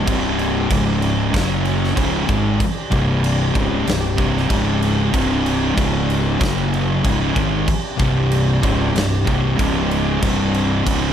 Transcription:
0.08 0.67 C1 medium
0.08 0.70 C2 loud
0.08 0.70 G2 loud
0.08 0.71 C3 loud
0.08 kick loud
0.08 crash medium
0.39 crash medium
0.70 1.30 C#1 loud
0.70 1.33 C#2 loud
0.70 1.33 G#2 loud
0.70 1.33 C#3 loud
0.70 1.97 C#4 medium
0.70 1.97 G#4 medium
0.70 kick loud
0.70 crash medium
1.02 crash medium
1.33 1.93 F#1 loud
1.33 1.95 F#2 medium
1.33 1.95 C#3 loud
1.33 1.96 F#3 loud
1.33 kick loud
1.33 snare loud
1.33 crash medium
1.65 crash medium
1.84 snare soft
1.95 2.26 C#1 loud
1.95 2.27 C#2 medium
1.95 2.26 G#2 loud
1.95 2.28 C#3 loud
1.95 4.48 C4 medium
1.95 4.48 G4 medium
1.95 4.48 D5 medium
1.95 kick loud
1.95 crash medium
2.27 2.58 G#1 loud
2.27 2.58 G#2 medium
2.27 2.59 D#3 loud
2.27 2.59 G#3 loud
2.27 kick loud
2.27 crash medium
2.60 kick loud
2.60 crash medium
2.91 3.51 C1 medium
2.91 3.54 C2 loud
2.91 3.54 G2 loud
2.91 3.54 C3 loud
2.91 kick loud
2.91 crash medium
3.24 crash medium
3.54 3.85 C#1 medium
3.54 3.85 C#2 medium
3.54 3.86 G#2 loud
3.54 3.86 C#3 medium
3.54 kick loud
3.54 crash medium
3.86 4.16 C1 medium
3.86 4.12 C2 medium
3.86 4.12 G2 medium
3.86 crash medium
3.90 snare loud
4.18 4.48 C1 medium
4.18 4.48 C2 medium
4.18 4.49 G2 medium
4.18 4.50 C3 loud
4.18 kick loud
4.18 crash medium
4.37 snare soft
4.48 5.10 C#1 medium
4.48 5.12 C#2 medium
4.48 5.12 G#2 loud
4.48 5.13 C#3 loud
4.48 kick loud
4.48 crash medium
4.82 crash medium
5.12 5.73 C1 loud
5.12 5.75 C2 medium
5.12 5.76 G2 loud
5.12 5.76 C3 loud
5.12 kick loud
5.12 crash medium
5.46 crash medium
5.76 6.37 C#1 loud
5.76 6.39 C#2 medium
5.76 6.40 G#2 loud
5.76 6.39 C#3 loud
5.76 kick loud
5.76 crash medium
5.80 7.05 C#4 medium
5.80 7.05 G#4 medium
6.10 crash medium
6.39 7.00 F#1 loud
6.39 7.02 F#2 medium
6.39 7.03 C#3 loud
6.39 7.03 F#3 loud
6.39 kick loud
6.39 crash medium
6.44 snare loud
6.74 crash medium
7.03 7.34 C#1 medium
7.03 7.33 C#2 loud
7.03 7.32 G#2 loud
7.03 7.34 C#3 loud
7.03 9.57 G4 medium
7.03 kick loud
7.03 crash medium
7.07 9.57 C4 medium
7.07 9.57 D5 medium
7.34 7.66 G#1 loud
7.34 7.66 G#2 medium
7.34 7.66 D#3 loud
7.34 7.66 G#3 loud
7.34 kick loud
7.34 crash medium
7.68 kick loud
7.68 crash medium
7.97 8.59 C1 loud
7.97 8.61 C2 medium
7.97 8.61 G2 medium
7.97 8.62 C3 loud
7.97 kick loud
7.97 crash medium
8.31 crash medium
8.63 8.93 C#1 medium
8.63 8.94 C#2 loud
8.63 8.94 G#2 loud
8.63 8.94 C#3 loud
8.63 kick loud
8.63 crash medium
8.95 9.25 C1 medium
8.95 9.20 C2 medium
8.95 9.21 G2 medium
8.95 snare loud
8.95 crash medium
9.26 9.56 C1 loud
9.26 9.57 C2 loud
9.26 9.58 G2 loud
9.26 9.58 C3 loud
9.26 kick loud
9.26 crash medium
9.58 10.18 C#1 medium
9.58 10.21 C#2 medium
9.58 10.21 G#2 loud
9.58 10.21 C#3 loud
9.58 kick loud
9.58 crash medium
9.91 crash medium
10.22 10.82 C1 medium
10.22 10.85 C2 medium
10.22 10.85 G2 loud
10.22 10.85 C3 loud
10.22 11.13 C4 medium
10.22 11.13 G4 medium
10.22 11.13 D5 medium
10.22 kick loud
10.22 crash medium
10.54 crash medium
10.85 11.13 C#1 loud
10.85 11.13 C#2 medium
10.85 11.13 G#2 loud
10.85 11.13 C#3 medium
10.85 kick loud
10.85 crash medium

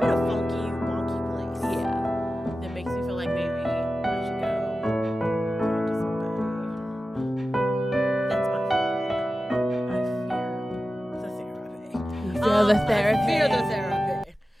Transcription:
0.02 2.42 E1 medium
0.02 2.41 E2 medium
0.02 0.81 E4 soft
0.02 2.01 G4 medium
0.02 2.01 B4 medium
0.02 2.00 E5 medium
0.81 1.61 G3 soft
0.81 1.61 B3 soft
0.81 1.61 E4 soft
1.63 2.43 G3 soft
1.63 2.43 B3 soft
1.63 2.43 E4 soft
1.63 1.83 A5 medium
1.84 2.04 G5 medium
2.05 2.43 E5 medium
2.46 4.79 E2 soft
2.86 3.64 B2 soft
2.86 3.27 B4 medium
3.26 4.80 E3 soft
3.26 3.67 D5 medium
3.65 4.80 B2 soft
3.65 4.06 E5 medium
4.04 4.81 G3 soft
4.04 4.41 F#5 medium
4.43 4.80 E5 medium
4.83 7.11 A2 medium
4.83 5.60 E4 soft
4.83 5.58 A4 soft
4.83 5.19 C#5 medium
5.21 5.98 E3 soft
5.21 5.61 B4 medium
5.59 6.37 A3 soft
5.59 6.72 C#4 soft
5.59 6.72 E4 soft
5.59 6.33 A4 medium
6.00 7.12 E3 soft
6.38 7.13 A3 medium
7.15 9.46 C3 medium
7.54 8.31 G3 soft
7.54 7.94 B4 medium
7.92 9.46 C4 soft
7.92 8.33 D5 medium
8.31 9.47 G3 soft
8.31 8.72 E5 medium
8.70 9.48 E4 soft
8.70 9.11 F#5 medium
9.10 9.47 E5 medium
9.50 11.90 B2 medium
9.50 10.67 F#4 soft
9.50 10.31 B4 soft
9.50 9.90 D#5 medium
9.90 10.69 F#3 soft
9.90 10.28 D#5 medium
10.30 11.11 D#4 soft
10.30 11.51 B4 soft
10.30 11.51 D#5 soft
10.30 11.08 F#5 medium
10.70 11.91 F#3 soft
11.12 11.92 D#4 soft
11.94 14.24 E2 medium
12.34 13.10 B2 soft
12.34 12.75 D5 medium
12.74 14.24 D3 soft
12.74 13.14 F#5 medium
13.12 14.24 B2 soft
13.12 13.53 G5 medium
13.51 14.24 G3 soft
13.51 13.92 A5 medium
13.91 14.24 G5 medium

